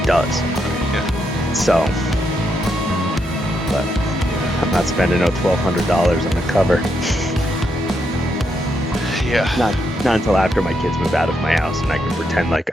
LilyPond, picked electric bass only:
\new Staff \with { instrumentName = "Picked electric bass" } { \clef bass \time 4/4 \key e \major \tempo 4 = 115 e,,8 e,,8 e,,8 cis,8 b,,8 e,,8 a,,8 b,,8 | a,,8 a,,8 a,,8 fis,8 e,8 a,,8 cis,8 a,,8 | e,,8 e,,8 e,,8 cis,8 b,,8 e,,8 a,,8 e,,8 | e,,8 gis,,8 e,,8 e,,8 gis,,8 e,,8 cis,8 e,,8 |
e,,8 cis,8 b,,8 e,,8 e,,8 gis,,8 e,,8 cis,8 | e,,8 e,,8 e,,8 e,,8 gis,,8 e,,8 e,8 e,,8 | }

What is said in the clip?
does. Right, yeah. So, but Yeah. I'm not spending no $1,200 on a cover. Yeah. Not, not until after my kids move out of my house and I can pretend like